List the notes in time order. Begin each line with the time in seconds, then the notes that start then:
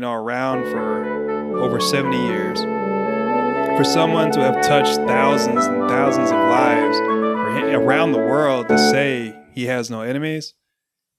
0.52 D2 A3 F#4 B4 F#5
0.77 A4 A5
1.03 A4 B4 B5
1.28 A4 A5
1.53 F#3 D5 D6
1.79 C#5 C#6
2.04 F#3 B4 B5
2.29 A4 A5
2.54 C#2 A3 A4 A5
2.80 G3
3.05 A3 C#5
3.30 B3 D5
3.55 C#4 E5
3.80 F#5
4.05 A3 E5
4.30 F#5
4.55 D2 A3 F#4 F#5
4.80 A4 A5
5.05 F#2 B4 D5 B5
5.30 A4 A5
5.55 G2 B3 B4 E5 E6
5.81 D5 D6
6.06 E4 C#5 E5 C#6
6.31 B4 B5
6.57 A2 D4 A4 D5 A5
6.82 B4 B5
7.08 A3 A4 C#5 C#6
7.22 D5 D6
7.34 B4 B5
7.61 A2 C#4 A4 C#5 A5
7.88 G4 G5
8.15 C#4 E4 C#5 E5
8.69 D2 A3 A4 F#5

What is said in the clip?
know, around for over 70 years, for someone to have touched thousands and thousands of lives for him, around the world to say he has no enemies,